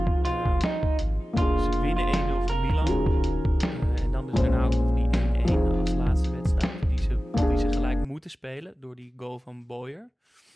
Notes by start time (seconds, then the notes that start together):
Already playing: F1 F3 C4 D#4 F4 G#4
0.07 kick
0.25 F4, closed hi-hat
0.46 F1, kick
0.61 D#4, snare, closed hi-hat
0.83 kick
0.99 G#1, closed hi-hat
1.33 F1 A#3, kick, closed hi-hat
1.38 D4 F4
1.42 G#4
1.73 closed hi-hat
1.97 F4
2.14 snare, closed hi-hat
2.48 A#4, closed hi-hat
2.70 kick
2.82 D#3 C#4
2.86 D#1 F4 F#4, closed hi-hat
2.91 G#4
3.06 kick
3.24 closed hi-hat
3.45 D#1, kick
3.60 snare, closed hi-hat
3.82 kick
3.98 F#1, closed hi-hat
4.33 A#1 A#2 G#3 C#4, kick, closed hi-hat
4.38 C5
4.72 closed hi-hat
5.14 snare, closed hi-hat
5.45 F3 C4, kick, closed hi-hat
5.49 F1 D#4
5.53 G#4
5.87 closed hi-hat
6.07 kick
6.24 closed hi-hat
6.46 F1, kick
6.61 snare, closed hi-hat
6.83 kick
6.98 G#1, closed hi-hat
7.34 F1 A#3, kick, closed hi-hat
7.38 D4
7.43 G#4
7.73 closed hi-hat